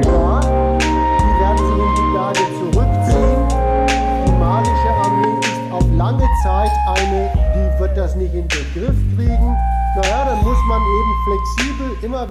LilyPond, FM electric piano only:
\new Staff \with { instrumentName = "FM electric piano" } { \time 4/4 \key c \phrygian \tempo 4 = 78 <c bes ees' g' c''>1 | <bes, bes des' aes' ces'' c''>1 | r1 | r1 | }